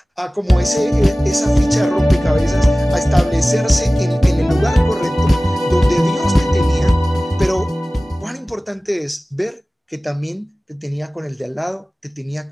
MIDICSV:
0, 0, Header, 1, 6, 480
1, 0, Start_track
1, 0, Key_signature, 2, "minor"
1, 0, Tempo, 532387
1, 445, Time_signature, 4, 2, 24, 8
1, 8856, End_track
2, 0, Start_track
2, 0, Title_t, "String section"
2, 0, Program_c, 0, 48
2, 451, Note_on_c, 0, 74, 96
2, 453, Note_on_c, 0, 62, 85
2, 3735, Note_off_c, 0, 74, 0
2, 3736, Note_off_c, 0, 62, 0
2, 3815, Note_on_c, 0, 61, 65
2, 3818, Note_on_c, 0, 73, 66
2, 3887, Note_on_c, 0, 74, 72
2, 3891, Note_on_c, 0, 62, 70
2, 3893, Note_off_c, 0, 61, 0
2, 3894, Note_off_c, 0, 73, 0
2, 3969, Note_off_c, 0, 74, 0
2, 3971, Note_off_c, 0, 62, 0
2, 3975, Note_on_c, 0, 76, 71
2, 3977, Note_on_c, 0, 64, 63
2, 4053, Note_off_c, 0, 76, 0
2, 4053, Note_on_c, 0, 78, 80
2, 4054, Note_off_c, 0, 64, 0
2, 4054, Note_on_c, 0, 66, 77
2, 4132, Note_off_c, 0, 66, 0
2, 4132, Note_off_c, 0, 78, 0
2, 4136, Note_on_c, 0, 67, 78
2, 4137, Note_on_c, 0, 79, 90
2, 4213, Note_off_c, 0, 67, 0
2, 4214, Note_off_c, 0, 79, 0
2, 4216, Note_on_c, 0, 69, 86
2, 4218, Note_on_c, 0, 81, 96
2, 4293, Note_off_c, 0, 69, 0
2, 4294, Note_off_c, 0, 81, 0
2, 4301, Note_on_c, 0, 71, 85
2, 4302, Note_on_c, 0, 83, 98
2, 7854, Note_off_c, 0, 71, 0
2, 7854, Note_off_c, 0, 83, 0
2, 8856, End_track
3, 0, Start_track
3, 0, Title_t, "Tonewheel organ"
3, 0, Program_c, 1, 16
3, 450, Note_on_c, 1, 57, 56
3, 454, Note_on_c, 1, 62, 63
3, 458, Note_on_c, 1, 59, 56
3, 4257, Note_off_c, 1, 57, 0
3, 4299, Note_on_c, 1, 67, 67
3, 4304, Note_on_c, 1, 52, 53
3, 8092, Note_off_c, 1, 62, 0
3, 8092, Note_off_c, 1, 67, 0
3, 8094, Note_off_c, 1, 59, 0
3, 8095, Note_off_c, 1, 52, 0
3, 8856, End_track
4, 0, Start_track
4, 0, Title_t, "Fingered electric bass"
4, 0, Program_c, 2, 33
4, 454, Note_on_c, 2, 35, 104
4, 549, Note_off_c, 2, 35, 0
4, 830, Note_on_c, 2, 35, 77
4, 904, Note_off_c, 2, 35, 0
4, 1071, Note_on_c, 2, 38, 82
4, 1145, Note_off_c, 2, 38, 0
4, 1313, Note_on_c, 2, 35, 78
4, 1387, Note_off_c, 2, 35, 0
4, 1550, Note_on_c, 2, 47, 84
4, 1625, Note_off_c, 2, 47, 0
4, 1790, Note_on_c, 2, 38, 68
4, 1865, Note_off_c, 2, 38, 0
4, 2031, Note_on_c, 2, 35, 82
4, 2106, Note_off_c, 2, 35, 0
4, 2141, Note_on_c, 2, 31, 88
4, 2235, Note_off_c, 2, 31, 0
4, 2275, Note_on_c, 2, 33, 85
4, 2348, Note_off_c, 2, 33, 0
4, 2378, Note_on_c, 2, 35, 104
4, 2649, Note_off_c, 2, 35, 0
4, 2751, Note_on_c, 2, 38, 80
4, 2826, Note_off_c, 2, 38, 0
4, 2993, Note_on_c, 2, 35, 83
4, 3068, Note_off_c, 2, 35, 0
4, 3095, Note_on_c, 2, 47, 90
4, 3269, Note_off_c, 2, 47, 0
4, 3473, Note_on_c, 2, 35, 90
4, 3547, Note_off_c, 2, 35, 0
4, 3580, Note_on_c, 2, 47, 102
4, 3752, Note_off_c, 2, 47, 0
4, 3814, Note_on_c, 2, 35, 92
4, 3988, Note_off_c, 2, 35, 0
4, 4054, Note_on_c, 2, 38, 82
4, 4228, Note_off_c, 2, 38, 0
4, 4296, Note_on_c, 2, 40, 110
4, 4392, Note_off_c, 2, 40, 0
4, 4666, Note_on_c, 2, 40, 75
4, 4743, Note_off_c, 2, 40, 0
4, 4905, Note_on_c, 2, 42, 85
4, 4981, Note_off_c, 2, 42, 0
4, 5142, Note_on_c, 2, 40, 82
4, 5219, Note_off_c, 2, 40, 0
4, 5386, Note_on_c, 2, 52, 98
4, 5462, Note_off_c, 2, 52, 0
4, 5627, Note_on_c, 2, 43, 78
4, 5702, Note_off_c, 2, 43, 0
4, 5868, Note_on_c, 2, 40, 88
4, 5943, Note_off_c, 2, 40, 0
4, 5973, Note_on_c, 2, 37, 80
4, 6069, Note_off_c, 2, 37, 0
4, 6112, Note_on_c, 2, 38, 86
4, 6185, Note_off_c, 2, 38, 0
4, 6209, Note_on_c, 2, 40, 103
4, 6481, Note_off_c, 2, 40, 0
4, 6585, Note_on_c, 2, 42, 83
4, 6661, Note_off_c, 2, 42, 0
4, 6821, Note_on_c, 2, 40, 84
4, 6898, Note_off_c, 2, 40, 0
4, 6931, Note_on_c, 2, 52, 89
4, 7104, Note_off_c, 2, 52, 0
4, 7304, Note_on_c, 2, 40, 87
4, 7379, Note_off_c, 2, 40, 0
4, 7406, Note_on_c, 2, 52, 96
4, 7646, Note_on_c, 2, 42, 87
4, 7659, Note_off_c, 2, 52, 0
4, 7820, Note_off_c, 2, 42, 0
4, 7885, Note_on_c, 2, 38, 88
4, 8060, Note_off_c, 2, 38, 0
4, 8856, End_track
5, 0, Start_track
5, 0, Title_t, "Muted fingered electric bass strokes"
5, 5253, Note_on_c, 9, 29, 46
5, 5343, Note_off_c, 9, 29, 0
5, 8856, End_track
6, 0, Start_track
6, 0, Title_t, "Drums"
6, 448, Note_on_c, 9, 42, 74
6, 450, Note_on_c, 9, 36, 117
6, 450, Note_on_c, 9, 62, 57
6, 538, Note_off_c, 9, 42, 0
6, 540, Note_off_c, 9, 36, 0
6, 540, Note_off_c, 9, 62, 0
6, 590, Note_on_c, 9, 54, 55
6, 680, Note_off_c, 9, 54, 0
6, 691, Note_on_c, 9, 42, 75
6, 695, Note_on_c, 9, 62, 47
6, 698, Note_on_c, 9, 54, 51
6, 782, Note_off_c, 9, 42, 0
6, 785, Note_off_c, 9, 62, 0
6, 788, Note_off_c, 9, 54, 0
6, 829, Note_on_c, 9, 42, 38
6, 835, Note_on_c, 9, 54, 36
6, 919, Note_off_c, 9, 42, 0
6, 919, Note_on_c, 9, 63, 67
6, 925, Note_off_c, 9, 54, 0
6, 935, Note_on_c, 9, 36, 95
6, 938, Note_on_c, 9, 54, 91
6, 947, Note_on_c, 9, 38, 113
6, 1009, Note_off_c, 9, 63, 0
6, 1025, Note_off_c, 9, 36, 0
6, 1028, Note_off_c, 9, 54, 0
6, 1037, Note_off_c, 9, 38, 0
6, 1072, Note_on_c, 9, 54, 35
6, 1162, Note_off_c, 9, 54, 0
6, 1179, Note_on_c, 9, 46, 69
6, 1185, Note_on_c, 9, 54, 64
6, 1270, Note_off_c, 9, 46, 0
6, 1275, Note_off_c, 9, 54, 0
6, 1314, Note_on_c, 9, 54, 35
6, 1316, Note_on_c, 9, 42, 46
6, 1404, Note_off_c, 9, 54, 0
6, 1406, Note_off_c, 9, 42, 0
6, 1410, Note_on_c, 9, 62, 53
6, 1410, Note_on_c, 9, 64, 69
6, 1416, Note_on_c, 9, 36, 102
6, 1420, Note_on_c, 9, 54, 55
6, 1424, Note_on_c, 9, 42, 77
6, 1500, Note_off_c, 9, 62, 0
6, 1500, Note_off_c, 9, 64, 0
6, 1506, Note_off_c, 9, 36, 0
6, 1510, Note_off_c, 9, 54, 0
6, 1514, Note_off_c, 9, 42, 0
6, 1563, Note_on_c, 9, 54, 60
6, 1645, Note_on_c, 9, 62, 32
6, 1653, Note_off_c, 9, 54, 0
6, 1656, Note_on_c, 9, 42, 75
6, 1735, Note_off_c, 9, 62, 0
6, 1746, Note_off_c, 9, 42, 0
6, 1783, Note_on_c, 9, 42, 46
6, 1873, Note_off_c, 9, 42, 0
6, 1889, Note_on_c, 9, 63, 69
6, 1896, Note_on_c, 9, 36, 112
6, 1896, Note_on_c, 9, 54, 77
6, 1907, Note_on_c, 9, 38, 100
6, 1979, Note_off_c, 9, 63, 0
6, 1986, Note_off_c, 9, 36, 0
6, 1986, Note_off_c, 9, 54, 0
6, 1998, Note_off_c, 9, 38, 0
6, 2017, Note_on_c, 9, 63, 54
6, 2107, Note_off_c, 9, 63, 0
6, 2119, Note_on_c, 9, 63, 71
6, 2146, Note_on_c, 9, 54, 50
6, 2150, Note_on_c, 9, 42, 64
6, 2209, Note_off_c, 9, 63, 0
6, 2236, Note_off_c, 9, 54, 0
6, 2241, Note_off_c, 9, 42, 0
6, 2290, Note_on_c, 9, 42, 49
6, 2370, Note_on_c, 9, 62, 57
6, 2377, Note_on_c, 9, 36, 113
6, 2379, Note_off_c, 9, 42, 0
6, 2379, Note_on_c, 9, 42, 76
6, 2460, Note_off_c, 9, 62, 0
6, 2468, Note_off_c, 9, 36, 0
6, 2469, Note_off_c, 9, 42, 0
6, 2507, Note_on_c, 9, 54, 56
6, 2597, Note_off_c, 9, 54, 0
6, 2607, Note_on_c, 9, 62, 48
6, 2615, Note_on_c, 9, 54, 55
6, 2620, Note_on_c, 9, 42, 68
6, 2697, Note_off_c, 9, 62, 0
6, 2705, Note_off_c, 9, 54, 0
6, 2710, Note_off_c, 9, 42, 0
6, 2753, Note_on_c, 9, 42, 39
6, 2840, Note_on_c, 9, 63, 68
6, 2843, Note_off_c, 9, 42, 0
6, 2854, Note_on_c, 9, 54, 86
6, 2856, Note_on_c, 9, 36, 106
6, 2867, Note_on_c, 9, 38, 115
6, 2930, Note_off_c, 9, 63, 0
6, 2944, Note_off_c, 9, 54, 0
6, 2946, Note_off_c, 9, 36, 0
6, 2957, Note_off_c, 9, 38, 0
6, 2994, Note_on_c, 9, 54, 35
6, 3084, Note_off_c, 9, 54, 0
6, 3098, Note_on_c, 9, 46, 71
6, 3102, Note_on_c, 9, 54, 66
6, 3188, Note_off_c, 9, 46, 0
6, 3192, Note_off_c, 9, 54, 0
6, 3233, Note_on_c, 9, 42, 44
6, 3324, Note_off_c, 9, 42, 0
6, 3330, Note_on_c, 9, 62, 45
6, 3330, Note_on_c, 9, 64, 67
6, 3334, Note_on_c, 9, 36, 105
6, 3338, Note_on_c, 9, 54, 53
6, 3339, Note_on_c, 9, 42, 82
6, 3420, Note_off_c, 9, 62, 0
6, 3420, Note_off_c, 9, 64, 0
6, 3424, Note_off_c, 9, 36, 0
6, 3429, Note_off_c, 9, 42, 0
6, 3429, Note_off_c, 9, 54, 0
6, 3474, Note_on_c, 9, 54, 58
6, 3564, Note_off_c, 9, 54, 0
6, 3569, Note_on_c, 9, 42, 77
6, 3659, Note_off_c, 9, 42, 0
6, 3698, Note_on_c, 9, 42, 49
6, 3789, Note_off_c, 9, 42, 0
6, 3809, Note_on_c, 9, 63, 63
6, 3811, Note_on_c, 9, 36, 103
6, 3817, Note_on_c, 9, 54, 80
6, 3822, Note_on_c, 9, 38, 105
6, 3899, Note_off_c, 9, 63, 0
6, 3902, Note_off_c, 9, 36, 0
6, 3907, Note_off_c, 9, 54, 0
6, 3912, Note_off_c, 9, 38, 0
6, 3936, Note_on_c, 9, 63, 54
6, 3948, Note_on_c, 9, 42, 38
6, 4027, Note_off_c, 9, 63, 0
6, 4039, Note_off_c, 9, 42, 0
6, 4044, Note_on_c, 9, 63, 77
6, 4065, Note_on_c, 9, 42, 66
6, 4065, Note_on_c, 9, 54, 56
6, 4134, Note_off_c, 9, 63, 0
6, 4155, Note_off_c, 9, 42, 0
6, 4155, Note_off_c, 9, 54, 0
6, 4200, Note_on_c, 9, 42, 46
6, 4289, Note_on_c, 9, 62, 55
6, 4291, Note_off_c, 9, 42, 0
6, 4291, Note_on_c, 9, 42, 73
6, 4292, Note_on_c, 9, 36, 115
6, 4379, Note_off_c, 9, 62, 0
6, 4381, Note_off_c, 9, 42, 0
6, 4383, Note_off_c, 9, 36, 0
6, 4430, Note_on_c, 9, 54, 57
6, 4521, Note_off_c, 9, 54, 0
6, 4531, Note_on_c, 9, 62, 52
6, 4535, Note_on_c, 9, 42, 67
6, 4536, Note_on_c, 9, 54, 51
6, 4621, Note_off_c, 9, 62, 0
6, 4625, Note_off_c, 9, 42, 0
6, 4626, Note_off_c, 9, 54, 0
6, 4672, Note_on_c, 9, 42, 38
6, 4673, Note_on_c, 9, 54, 33
6, 4751, Note_on_c, 9, 63, 70
6, 4762, Note_off_c, 9, 42, 0
6, 4763, Note_off_c, 9, 54, 0
6, 4770, Note_on_c, 9, 54, 100
6, 4773, Note_on_c, 9, 36, 113
6, 4785, Note_on_c, 9, 38, 111
6, 4841, Note_off_c, 9, 63, 0
6, 4860, Note_off_c, 9, 54, 0
6, 4863, Note_off_c, 9, 36, 0
6, 4875, Note_off_c, 9, 38, 0
6, 4909, Note_on_c, 9, 54, 38
6, 4913, Note_on_c, 9, 42, 34
6, 4999, Note_off_c, 9, 54, 0
6, 5004, Note_off_c, 9, 42, 0
6, 5014, Note_on_c, 9, 54, 61
6, 5015, Note_on_c, 9, 46, 63
6, 5104, Note_off_c, 9, 54, 0
6, 5105, Note_off_c, 9, 46, 0
6, 5140, Note_on_c, 9, 54, 36
6, 5152, Note_on_c, 9, 42, 41
6, 5230, Note_off_c, 9, 54, 0
6, 5242, Note_off_c, 9, 42, 0
6, 5247, Note_on_c, 9, 62, 46
6, 5247, Note_on_c, 9, 64, 69
6, 5251, Note_on_c, 9, 36, 105
6, 5253, Note_on_c, 9, 54, 52
6, 5260, Note_on_c, 9, 42, 80
6, 5337, Note_off_c, 9, 62, 0
6, 5337, Note_off_c, 9, 64, 0
6, 5341, Note_off_c, 9, 36, 0
6, 5343, Note_off_c, 9, 54, 0
6, 5350, Note_off_c, 9, 42, 0
6, 5387, Note_on_c, 9, 54, 56
6, 5395, Note_on_c, 9, 42, 34
6, 5477, Note_off_c, 9, 54, 0
6, 5480, Note_on_c, 9, 62, 35
6, 5485, Note_off_c, 9, 42, 0
6, 5489, Note_on_c, 9, 42, 75
6, 5570, Note_off_c, 9, 62, 0
6, 5580, Note_off_c, 9, 42, 0
6, 5615, Note_on_c, 9, 42, 48
6, 5625, Note_on_c, 9, 54, 35
6, 5706, Note_off_c, 9, 42, 0
6, 5715, Note_off_c, 9, 54, 0
6, 5723, Note_on_c, 9, 63, 64
6, 5728, Note_on_c, 9, 54, 78
6, 5729, Note_on_c, 9, 36, 110
6, 5741, Note_on_c, 9, 38, 107
6, 5814, Note_off_c, 9, 63, 0
6, 5819, Note_off_c, 9, 36, 0
6, 5819, Note_off_c, 9, 54, 0
6, 5831, Note_off_c, 9, 38, 0
6, 5850, Note_on_c, 9, 63, 55
6, 5940, Note_off_c, 9, 63, 0
6, 5956, Note_on_c, 9, 63, 79
6, 5973, Note_on_c, 9, 54, 52
6, 5983, Note_on_c, 9, 42, 66
6, 6046, Note_off_c, 9, 63, 0
6, 6063, Note_off_c, 9, 54, 0
6, 6073, Note_off_c, 9, 42, 0
6, 6118, Note_on_c, 9, 42, 44
6, 6204, Note_on_c, 9, 62, 56
6, 6208, Note_off_c, 9, 42, 0
6, 6208, Note_on_c, 9, 42, 72
6, 6209, Note_on_c, 9, 36, 112
6, 6295, Note_off_c, 9, 62, 0
6, 6298, Note_off_c, 9, 42, 0
6, 6299, Note_off_c, 9, 36, 0
6, 6345, Note_on_c, 9, 54, 60
6, 6435, Note_off_c, 9, 54, 0
6, 6445, Note_on_c, 9, 62, 54
6, 6449, Note_on_c, 9, 42, 61
6, 6449, Note_on_c, 9, 54, 50
6, 6535, Note_off_c, 9, 62, 0
6, 6539, Note_off_c, 9, 42, 0
6, 6539, Note_off_c, 9, 54, 0
6, 6581, Note_on_c, 9, 54, 35
6, 6586, Note_on_c, 9, 42, 38
6, 6670, Note_on_c, 9, 63, 73
6, 6671, Note_off_c, 9, 54, 0
6, 6676, Note_off_c, 9, 42, 0
6, 6682, Note_on_c, 9, 54, 85
6, 6687, Note_on_c, 9, 36, 98
6, 6698, Note_on_c, 9, 38, 113
6, 6760, Note_off_c, 9, 63, 0
6, 6772, Note_off_c, 9, 54, 0
6, 6778, Note_off_c, 9, 36, 0
6, 6789, Note_off_c, 9, 38, 0
6, 6821, Note_on_c, 9, 54, 36
6, 6911, Note_off_c, 9, 54, 0
6, 6927, Note_on_c, 9, 54, 57
6, 6929, Note_on_c, 9, 42, 67
6, 7017, Note_off_c, 9, 54, 0
6, 7019, Note_off_c, 9, 42, 0
6, 7059, Note_on_c, 9, 54, 33
6, 7066, Note_on_c, 9, 42, 46
6, 7149, Note_off_c, 9, 54, 0
6, 7157, Note_off_c, 9, 42, 0
6, 7161, Note_on_c, 9, 62, 46
6, 7161, Note_on_c, 9, 64, 66
6, 7165, Note_on_c, 9, 36, 99
6, 7168, Note_on_c, 9, 54, 54
6, 7170, Note_on_c, 9, 42, 75
6, 7251, Note_off_c, 9, 62, 0
6, 7251, Note_off_c, 9, 64, 0
6, 7255, Note_off_c, 9, 36, 0
6, 7258, Note_off_c, 9, 54, 0
6, 7260, Note_off_c, 9, 42, 0
6, 7300, Note_on_c, 9, 54, 54
6, 7306, Note_on_c, 9, 42, 32
6, 7391, Note_off_c, 9, 54, 0
6, 7392, Note_on_c, 9, 62, 35
6, 7396, Note_off_c, 9, 42, 0
6, 7398, Note_on_c, 9, 42, 79
6, 7482, Note_off_c, 9, 62, 0
6, 7488, Note_off_c, 9, 42, 0
6, 7527, Note_on_c, 9, 42, 52
6, 7541, Note_on_c, 9, 54, 35
6, 7617, Note_off_c, 9, 42, 0
6, 7631, Note_off_c, 9, 54, 0
6, 7639, Note_on_c, 9, 63, 69
6, 7642, Note_on_c, 9, 36, 107
6, 7644, Note_on_c, 9, 54, 77
6, 7653, Note_on_c, 9, 38, 107
6, 7729, Note_off_c, 9, 63, 0
6, 7732, Note_off_c, 9, 36, 0
6, 7734, Note_off_c, 9, 54, 0
6, 7743, Note_off_c, 9, 38, 0
6, 7767, Note_on_c, 9, 63, 60
6, 7774, Note_on_c, 9, 42, 34
6, 7857, Note_off_c, 9, 63, 0
6, 7865, Note_off_c, 9, 42, 0
6, 7872, Note_on_c, 9, 63, 73
6, 7888, Note_on_c, 9, 54, 55
6, 7891, Note_on_c, 9, 42, 66
6, 7962, Note_off_c, 9, 63, 0
6, 7978, Note_off_c, 9, 54, 0
6, 7981, Note_off_c, 9, 42, 0
6, 8029, Note_on_c, 9, 42, 45
6, 8119, Note_off_c, 9, 42, 0
6, 8856, End_track
0, 0, End_of_file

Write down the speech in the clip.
a como ese, e, esa ficha de rompecabezas, a establecerse en, en el lugar correcto donde Dios te tenía, pero cuán importante es ver que también te tenía con el de al lado, te tenía